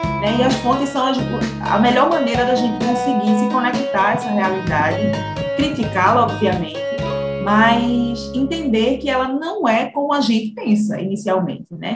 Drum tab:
RD |----------|----------|----------|x---------|
HH |xxxxxxxxxx|xxxxxxxxxx|xxxxxxxxxx|----------|
SD |--o---o---|--o---o---|--r---r---|----------|
BD |o---------|o---------|o--ooo--o-|o---------|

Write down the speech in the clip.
Né? E as fontes são as, a melhor maneira da gente conseguir se conectar a essa realidade, criticá-la, obviamente, mas entender que ela não é como a gente pensa inicialmente, né?